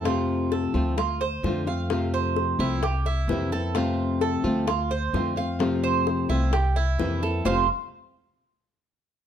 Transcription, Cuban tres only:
X:1
M:4/4
L:1/8
Q:1/4=130
K:F
V:1 name="Cuban tres"
F2 A2 F c2 f- | f c2 E G E2 A | F2 A2 F c2 f- | f c2 E G E2 A |
[Fcf] z6 z |]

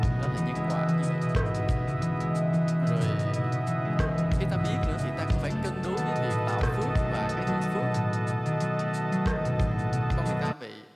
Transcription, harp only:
X:1
M:4/4
L:1/16
Q:"Swing 16ths" 1/4=91
K:Bmix
V:1 name="Harp" clef=bass
B,, C, E, G,2 E, C, B,, G,,2 B,, C, E, G,2 E, | C, B,, G,,2 B,, C, E, G,2 E, B,, G,, G,, z C, G,, | F, A,2 F, D, B,, A,,2 B,, D, F, A,2 F, D, B,, | A,,2 B,, D, F, A,2 F, D, B,, A,,2 B,, D, F, A, |]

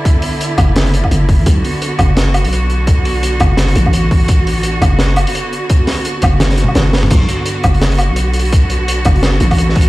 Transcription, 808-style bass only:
X:1
M:4/4
L:1/16
Q:"Swing 16ths" 1/4=170
K:Bm
V:1 name="808-style bass" clef=bass
z6 F,,,4- F,,, z F,,,3 A,,, | B,,,2 z4 F,,,4- F,,, B,,,4- B,,,- | B,,,6 F,,,4 A,,,6- | A,,,6 F,,,4- F,,, z4 z |
z6 F,,,4- F,,, z F,,,4 | B,,,2 z4 F,,,4- F,,, B,,,4- B,,,- | B,,,6 F,,,4 A,,,6 |]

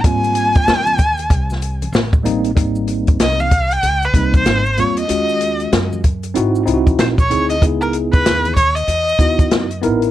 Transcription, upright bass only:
X:1
M:4/4
L:1/8
Q:"Swing 16ths" 1/4=95
K:Ab
V:1 name="Upright bass" clef=bass
A,,,2 E,,2 C,,2 =A,,,2 | A,,,2 C,,2 D,, C,, A,,, _F,, | E,,2 _G,,2 A,,, C,, B,,, =D,, | D,,2 E,,2 _F,, E,, _G,, =A,,, |]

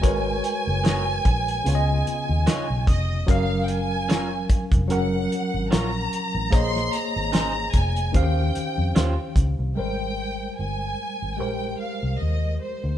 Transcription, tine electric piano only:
X:1
M:4/4
L:1/8
Q:"Swing 16ths" 1/4=74
K:Ab
V:1 name="Tine electric piano"
[A,_GB_cd]3 z [D,_CFde]3 z | [_G,DBf]3 z [G,DB_g]3 z | [B,Acde]3 z [E,DGcf]3 z | [G,A,Bc]3 z [A,GBc]3 z |]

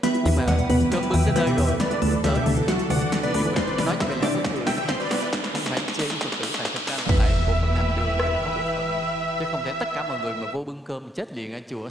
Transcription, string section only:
X:1
M:4/4
L:1/8
Q:1/4=136
K:Em
V:1 name="String section"
[E,EGB]8 | [D,DA]8 | [C,C]8 | z8 |
[E,EGB]8- | [E,EGB]8 |]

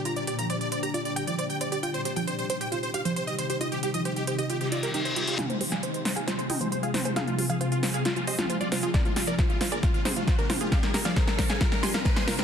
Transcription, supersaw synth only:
X:1
M:4/4
L:1/16
Q:1/4=135
K:Fdor
V:1 name="Supersaw synth"
b d d b d d d b d d g d d g d d | g c c g c c c g c c f c c e c c | e G G e G G G e G G d G G c G G | [fa] c c [fa] c c c [fa] c c [eg] c c [Af] c c |
[Af] F F [Af] F F F [Af] F F [ce] F F [Fd] F F | [Bd] F F [Bd] F F F [Bd] F F [Ac] F F [DB] F F | [df] B B [df] B B B [fa] B B [ac'] B B [ac'] B B |]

